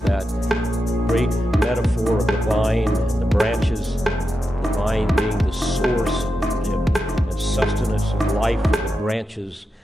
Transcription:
Already playing: detuned saw bass A#1, ambient pad A#3 G#4 C#5
0.07 kick
0.20 shaker
0.29 cabasa
0.43 shaker
0.51 cross-stick
0.65 shaker
0.73 cabasa
0.87 shaker
1.09 cross-stick, shaker
1.17 cabasa
1.31 shaker
1.53 kick, cross-stick
1.62 cross-stick, cabasa
1.76 shaker
1.84 kick
1.98 shaker
2.07 cross-stick, cabasa
2.20 shaker
2.29 cross-stick
2.42 shaker
2.51 cross-stick, cabasa
2.64 shaker
2.87 cross-stick, shaker
2.95 cabasa
3.09 shaker
3.31 kick
3.40 cross-stick, cabasa
3.54 cross-stick, shaker
3.62 detuned saw bass F1, ambient pad G#3 F4 C5, kick
3.76 shaker
3.84 cabasa
3.98 shaker
4.06 cross-stick
4.20 shaker
4.28 cabasa
4.42 shaker
4.64 cross-stick, shaker
4.73 cabasa
4.87 shaker
5.09 kick, cross-stick
5.18 cross-stick, cabasa
5.31 shaker
5.40 kick
5.53 shaker
5.62 cross-stick, cabasa
5.76 shaker
5.84 cross-stick
5.98 shaker
6.07 cross-stick, cabasa
6.20 shaker
6.42 cross-stick, shaker
6.51 cabasa
6.64 shaker
6.87 kick
6.95 cross-stick, cabasa
7.09 cross-stick, shaker
7.17 detuned saw bass G#1, ambient pad D#4 C#5, kick
7.32 shaker
7.40 cabasa
7.54 shaker
7.62 cross-stick
7.76 shaker
7.85 cabasa
7.99 shaker
8.20 cross-stick, shaker
8.29 cabasa
8.43 shaker
8.65 kick, cross-stick
8.73 cross-stick, cabasa
8.87 shaker
9.10 shaker

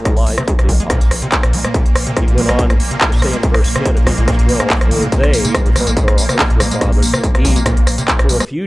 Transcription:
Already playing: synth drone A#2 A#3
0.05 acid bass A#2, kick, cross-stick, closed hi-hat
0.17 sub bass A#1, open hi-hat
0.26 sub bass A#1, open hi-hat
0.38 acid bass C3, cross-stick, closed hi-hat
0.48 kick, closed hi-hat
0.59 sub bass A#1, acid bass A#2, cross-stick, closed hi-hat
0.69 sub bass A#1, acid bass A#3, kick, open hi-hat
0.80 sub bass A#1, acid bass G#3, closed hi-hat
0.90 acid bass A#2, kick, cross-stick, closed hi-hat
1.01 sub bass A#1, closed hi-hat
1.11 sub bass A#1, cross-stick, open hi-hat
1.22 acid bass C3, closed hi-hat
1.32 kick, clap, closed hi-hat
1.43 sub bass A#1, acid bass A#2, cross-stick, closed hi-hat
1.53 sub bass A#1, acid bass A#3, open hi-hat
1.64 acid bass G#3, cross-stick, closed hi-hat
1.74 acid bass A#2, kick, closed hi-hat
1.85 sub bass A#1, closed hi-hat
1.95 sub bass A#1, cross-stick, open hi-hat
2.07 acid bass C3, closed hi-hat
2.17 kick, cross-stick, closed hi-hat
2.28 sub bass A#1, acid bass A#2, closed hi-hat
2.38 sub bass A#1, acid bass A#3, open hi-hat
2.49 sub bass A#1, acid bass G#3, cross-stick, closed hi-hat
2.59 acid bass A#2, kick, closed hi-hat
2.70 sub bass A#1, cross-stick, closed hi-hat
2.80 sub bass A#1, open hi-hat
2.91 acid bass C3, closed hi-hat
3.01 kick, cross-stick, clap, closed hi-hat
3.12 sub bass A#1, acid bass A#2, closed hi-hat
3.22 sub bass A#1, acid bass A#3, cross-stick, open hi-hat
3.33 acid bass G#3, closed hi-hat
3.43 acid bass A#2, kick, closed hi-hat
3.54 sub bass A#1, cross-stick, open hi-hat
3.64 sub bass A#1, open hi-hat
3.76 acid bass C3, cross-stick, closed hi-hat
3.86 kick, closed hi-hat
3.97 sub bass A#1, acid bass A#2, closed hi-hat
4.07 sub bass A#1, acid bass A#3, kick, cross-stick, open hi-hat
4.18 sub bass A#1, acid bass G#3, closed hi-hat
4.28 acid bass A#2, kick, cross-stick, closed hi-hat
4.39 sub bass A#1, closed hi-hat
4.49 sub bass A#1, acid bass C3, open hi-hat
4.60 acid bass A#3, cross-stick, closed hi-hat
4.70 acid bass A#3, kick, clap, closed hi-hat
4.81 sub bass A#1, acid bass F3, cross-stick, closed hi-hat
4.91 sub bass A#1, acid bass D#3, open hi-hat
5.02 acid bass A#2, closed hi-hat
5.12 acid bass A#2, kick, closed hi-hat, tambourine
5.23 sub bass A#1, cross-stick, closed hi-hat
5.33 sub bass A#1, open hi-hat, tambourine
5.45 acid bass C3, closed hi-hat, tambourine
5.55 kick, cross-stick, closed hi-hat, tambourine
5.66 sub bass A#1, acid bass A#2, closed hi-hat
5.76 sub bass A#1, acid bass A#3, cross-stick, open hi-hat, tambourine
5.87 sub bass A#1, acid bass G#3, closed hi-hat, tambourine
5.97 acid bass A#2, kick, closed hi-hat, tambourine
6.08 sub bass A#1, cross-stick, closed hi-hat
6.18 sub bass A#1, open hi-hat, tambourine
6.29 acid bass C3, cross-stick, closed hi-hat, tambourine
6.39 kick, clap, closed hi-hat, tambourine
6.50 sub bass A#1, acid bass A#2, closed hi-hat
6.60 sub bass A#1, acid bass A#3, cross-stick, open hi-hat, tambourine
6.71 acid bass G#3, closed hi-hat, tambourine
6.81 acid bass A#2, kick, cross-stick, closed hi-hat, tambourine
6.92 sub bass A#1, open hi-hat
7.02 sub bass A#1, open hi-hat, tambourine
7.14 acid bass C3, cross-stick, tambourine
7.24 kick, closed hi-hat, tambourine
7.35 sub bass A#1, acid bass A#2, cross-stick, closed hi-hat
7.45 sub bass A#1, acid bass A#3, kick, open hi-hat, tambourine
7.56 sub bass A#1, acid bass G#3, closed hi-hat, tambourine
7.66 acid bass A#2, kick, cross-stick, closed hi-hat, tambourine
7.77 sub bass A#1, closed hi-hat
7.87 sub bass A#1, cross-stick, open hi-hat, tambourine
7.98 acid bass C3, closed hi-hat, tambourine
8.08 kick, clap, closed hi-hat, tambourine
8.19 sub bass A#1, acid bass A#2, cross-stick, closed hi-hat
8.29 sub bass A#1, acid bass A#3, open hi-hat, tambourine
8.40 acid bass G#3, cross-stick, closed hi-hat, tambourine

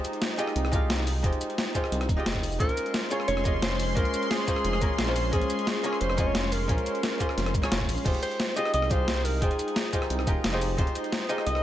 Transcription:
Already playing: hollow-body jazz guitar G#3 D#4 F4 G4 C5, analog synth pad D#4
0.05 closed hi-hat, shaker
0.13 closed hi-hat
0.22 snare, closed hi-hat
0.38 hollow-body jazz guitar G#3 D#4 F4 G4 D#5, closed hi-hat, shaker
0.47 cross-stick
0.56 detuned saw bass C2, closed hi-hat
0.65 cross-stick
0.72 hollow-body jazz guitar G#3 D#4 F4 G4 F5, kick, closed hi-hat, shaker
0.90 snare, closed hi-hat
1.07 open hi-hat, shaker
1.23 detuned saw bass F1, hollow-body jazz guitar G#3 D#4 F4 G4 C5, kick, closed hi-hat
1.33 closed hi-hat
1.41 closed hi-hat, shaker
1.50 closed hi-hat
1.58 snare, closed hi-hat
1.74 hollow-body jazz guitar G#3 D#4 F4 G4 C5, kick, closed hi-hat, shaker
1.84 cross-stick
1.92 detuned saw bass C2, closed hi-hat
2.01 cross-stick, closed hi-hat
2.09 detuned saw bass D#1, kick, closed hi-hat, shaker
2.16 hollow-body jazz guitar G#3 D#4 F4 G4 D#5
2.26 detuned saw bass F1, snare, closed hi-hat
2.35 kick
2.43 open hi-hat, shaker
2.52 shaker
2.59 detuned saw bass A#1, analog synth pad G#3 C#4 C6, hollow-body jazz guitar A#3 C#4 F4 G#4 C5, alto saxophone A#4, kick, closed hi-hat
2.69 closed hi-hat
2.77 closed hi-hat, shaker
2.86 closed hi-hat
2.94 snare, closed hi-hat
3.10 hollow-body jazz guitar A#3 C#4 F4 G#4 C#5, closed hi-hat, shaker
3.20 cross-stick
3.28 detuned saw bass F1, alto saxophone C#5, closed hi-hat
3.37 cross-stick
3.44 hollow-body jazz guitar A#3 C#4 F4 G#4 D#5, kick, closed hi-hat, shaker
3.62 alto saxophone C5, snare, closed hi-hat
3.80 open hi-hat, shaker
3.95 detuned saw bass A#1, hollow-body jazz guitar A#3 C#4 F4 G#4 C5, alto saxophone A#4, kick, closed hi-hat
4.05 closed hi-hat
4.14 closed hi-hat, shaker
4.23 closed hi-hat
4.31 alto saxophone G#4, snare, closed hi-hat
4.47 hollow-body jazz guitar A#3 C#4 F4 G#4 C5, kick, closed hi-hat, shaker
4.56 cross-stick
4.64 detuned saw bass F1, closed hi-hat
4.73 cross-stick
4.81 detuned saw bass G#1, hollow-body jazz guitar A#3 C#4 F4 G#4 A#4, kick, closed hi-hat, shaker
4.99 detuned saw bass A#1, snare, closed hi-hat
5.07 hollow-body jazz guitar A#3 C#4 F4 G#4 C5
5.16 open hi-hat, shaker
5.31 detuned saw bass A#1, hollow-body jazz guitar A#3 C#4 F4 G#4 C5, alto saxophone G#4, kick, closed hi-hat
5.42 closed hi-hat
5.50 closed hi-hat, shaker
5.59 closed hi-hat
5.67 snare, closed hi-hat
5.83 hollow-body jazz guitar A#3 C#4 F4 G#4 C#5, closed hi-hat, shaker
5.93 cross-stick
6.01 detuned saw bass F1, alto saxophone C5, closed hi-hat
6.10 cross-stick
6.17 hollow-body jazz guitar A#3 C#4 F4 G#4 D#5, kick, closed hi-hat, shaker
6.27 alto saxophone C#5
6.35 snare, closed hi-hat
6.52 alto saxophone A#4, open hi-hat, shaker
6.68 detuned saw bass A#1, hollow-body jazz guitar A#3 C#4 F4 G#4 C5, kick, closed hi-hat
6.78 closed hi-hat
6.86 closed hi-hat, shaker
6.95 closed hi-hat
7.03 snare, closed hi-hat
7.19 hollow-body jazz guitar A#3 C#4 F4 G#4 C5, kick, closed hi-hat, shaker
7.29 cross-stick
7.37 detuned saw bass F1, snare, closed hi-hat
7.46 cross-stick, closed hi-hat
7.54 detuned saw bass G#1, kick, closed hi-hat, shaker
7.62 hollow-body jazz guitar A#3 C#4 F4 G#4 C#5, cross-stick, shaker
7.72 detuned saw bass F1, snare, closed hi-hat
7.80 kick
7.88 detuned saw bass A#1, open hi-hat, shaker
7.97 shaker
8.04 detuned saw bass F1, hollow-body jazz guitar G#3 D#4 F4 G4 C5, analog synth pad D#4, kick, closed hi-hat, crash
8.15 closed hi-hat
8.23 alto saxophone C5, closed hi-hat, shaker
8.31 closed hi-hat
8.40 snare, closed hi-hat
8.56 hollow-body jazz guitar G#3 D#4 F4 G4 D#5, alto saxophone D#5, closed hi-hat, shaker
8.65 cross-stick
8.74 detuned saw bass C2, alto saxophone D#5, closed hi-hat
8.82 cross-stick
8.90 hollow-body jazz guitar G#3 D#4 F4 G4 F5, alto saxophone C5, kick, closed hi-hat, shaker
9.08 snare, closed hi-hat
9.25 alto saxophone A#4, open hi-hat, shaker
9.41 detuned saw bass F1, hollow-body jazz guitar G#3 D#4 F4 C5 G5, alto saxophone G#4, kick, closed hi-hat
9.51 closed hi-hat
9.59 closed hi-hat, shaker
9.68 closed hi-hat
9.76 snare, closed hi-hat
9.92 hollow-body jazz guitar G#3 D#4 F4 G4 C5, kick, closed hi-hat, shaker
10.02 cross-stick
10.10 detuned saw bass C2, closed hi-hat
10.19 cross-stick
10.27 detuned saw bass D#1, hollow-body jazz guitar G#3 D#4 F4 G4 A#4, kick, closed hi-hat, shaker
10.44 detuned saw bass F1, snare, closed hi-hat
10.52 hollow-body jazz guitar G#3 D#4 F4 G4 C5
10.61 open hi-hat, shaker
10.77 detuned saw bass F1, hollow-body jazz guitar G#3 D#4 F4 G4 C5, alto saxophone C5, kick, closed hi-hat
10.87 closed hi-hat
10.95 closed hi-hat, shaker
11.04 closed hi-hat
11.12 snare, closed hi-hat
11.28 hollow-body jazz guitar G#3 D#4 F4 G4 D#5, closed hi-hat, shaker
11.38 cross-stick
11.46 detuned saw bass C2, alto saxophone D#5, closed hi-hat
11.55 cross-stick

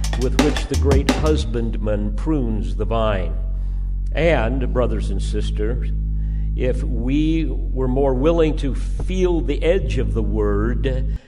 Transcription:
Already playing: sub bass G#1
0.04 closed hi-hat
0.13 cross-stick
0.22 closed hi-hat
0.39 snare, closed hi-hat
0.48 snare
0.56 sub bass F#1, cross-stick, closed hi-hat
0.73 sub bass D#2, closed hi-hat
0.91 sub bass G#1, kick, closed hi-hat
1.09 snare, closed hi-hat
1.18 kick
1.26 sub bass C#2, closed hi-hat
1.44 sub bass F#1
4.23 sub bass G#1
7.02 sub bass F#1
9.81 sub bass G#1

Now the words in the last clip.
with which the great husbandman prunes the vine. And, brothers and sisters, if we were more willing to feel the edge of the word